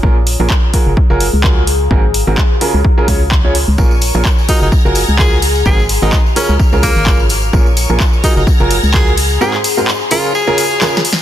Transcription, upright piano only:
X:1
M:4/4
L:1/16
Q:"Swing 16ths" 1/4=128
K:Gblyd
V:1 name="Upright piano"
[B,,DFAB] z2 [B,,DFAB] z2 [G,FGAB] z2 [G,FGAB] z2 [G,FGAB] z3 | [A,,CGAB] z2 [A,,CGAB] z2 [D,DFAB] z2 [D,DFAB] [D,DFAd] z2 [D,DFAd] z2 | [B,,DFAB] z2 [B,,DFAB] z2 [G,FGAB] z2 [G,FGAB] z2 [G,FGAB] z3 | [A,,CGAB] z2 [A,,CGAB] z2 [D,DFAB] z2 [D,DFAB] z2 [D,DFAB] z3 |
[B,,DFAB] z2 [B,,DFAB] z2 [G,FGAB] z2 [G,FGAB] z2 [G,FGAB] z3 | [A,,CGAB] z2 [A,,CGAB] z2 [D,DFAB] z2 [D,DFAB] z2 [D,DFAB] z3 |]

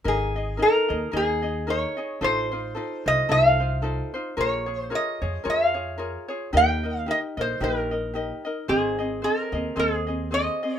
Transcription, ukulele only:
X:1
M:4/4
L:1/8
Q:"Swing" 1/4=111
K:Ab
V:1 name="Ukulele"
[EABe] [EAe] [EABe] [EAe] [EABe] [EAe] [EABe] [EAe] | [EF=Ac] [EFc] [EFAc] [EFc] [EFAc] [EFc] [EFAc] [EFc] | [FABd] [FAd] [FABd] [FAd] [FABd] [FAd] [FABd] [FAd] | [EGBe] [EBe] [EGBe] [EBe] [EGBe] [EBe] [EGBe] [EBe] |
[CAce] [CAe] [CAce] [CAe] [CAce] [CAe] [CAce] [CAe] |]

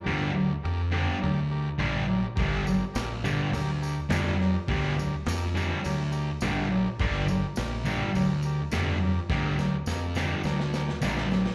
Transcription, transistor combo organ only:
X:1
M:4/4
L:1/8
Q:1/4=104
K:Gm
V:1 name="Transistor combo organ"
[GBd] [GBd] [GBd] [GBd] [GBd] [GBd] [GBd] [GBd] | [GBd] [GBd] [GBd] [GBd] [GBd] [GBd] [GBd] [GBd] | [GBd] [GBd] [GBd] [GBd] [GBd] [GBd] [GBd] [GBd] | [GBd] [GBd] [GBd] [GBd] [GBd] [GBd] [GBd] [GBd] |
[GBd] [GBd] [GBd] [GBd] [GBd] [GBd] [GBd] [GBd] |]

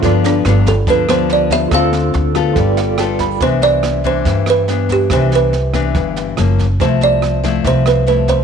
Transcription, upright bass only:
X:1
M:4/4
L:1/8
Q:1/4=142
K:C
V:1 name="Upright bass" clef=bass
G,,,2 G,,,2 D,,4 | D,,2 D,,2 G,,,4 | C,,4 G,,4 | C,,4 G,,,2 ^F,,,2 |
C,,4 C,,4 |]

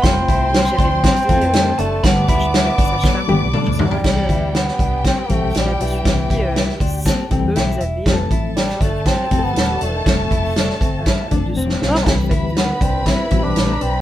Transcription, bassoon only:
X:1
M:4/4
L:1/16
Q:1/4=120
K:C
V:1 name="Bassoon"
C6 C8 A,2 | B,2 B,8 z4 G,2- | G,4 B,4 C A,3 G,2 E,2- | E,6 z8 z2 |
z4 G,2 A,2 C3 B,3 A,2- | A,8- A,2 z6 | z4 B,2 C2 E3 D3 C2 |]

